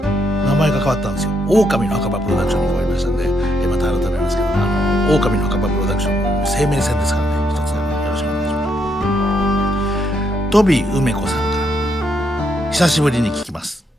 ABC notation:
X:1
M:6/8
L:1/16
Q:3/8=54
K:Gmix
V:1 name="Tenor saxophone"
D8 z4 | C4 C6 E2 | F6 z6 | D4 D6 ^F2 |
G6 z6 | A4 F2 E2 D2 D2 |]
V:2 name="Steel-string acoustic guitar"
[G,,D,G,B,DG]2 [G,B,DG]2 [G,B,DG]2 [G,,D,G,B,DG]2 [G,B,DG]2 [G,B,DG]2 | [F,A,CFG]2 [A,CFG] [CFG]2 [CFG] [F,A,CFG]2 [A,CFG] [CFG]2 [CFG] | [G,,D,F,B,FG]2 [F,B,FG] [F,B,FG]2 [F,B,FG] [G,,D,F,B,FG]2 [F,B,FG] [F,B,FG]2 [F,B,FG] | [D,A,D^FA]2 [A,DFA] [DFA]2 [DFA] [D,A,DFA]2 [A,DFA] [DFA]2 [DFA] |
[G,,D,G,B,DG]2 [G,B,DG] [G,B,DG]2 [G,B,DG] [G,,D,G,B,DG]2 [G,B,DG] [G,B,DG]2 [G,B,DG] | [D,F,DEA]2 [F,DEA] [DEA]2 [DEA] [D,F,DEA]2 [F,DEA] [DEA]2 [DEA] |]
V:3 name="Grand piano"
z8 g2 e2 | z12 | z8 d f g2 | z12 |
z12 | z12 |]
V:4 name="Grand piano" clef=bass
G,2 G,2 G,2 G,2 G,2 G,2 | F, F, F, F, F, F, C F, F, F, F, F, | G, D G, D G, D G, D G, D G, D | D, A, D, A, D, A, D, A, D, A, D, A, |
G, D G, D G, D G, D G, D G, D | D, A, D, A, D, A, D, A, D, A, D, A, |]
V:5 name="Upright bass" clef=bass
G,,,12 | F,,,12 | G,,,12 | D,,12 |
G,,,12 | D,,12 |]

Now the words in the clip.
名前が変わったんですよ。狼の墓場プロダクションに変わりましたんで、えまた改めますけど、あの、狼の墓場プロダクションのもう生命線ですからね、一つあの、よろしくお願いします。トビ梅子さんから、久しぶりに聞きます。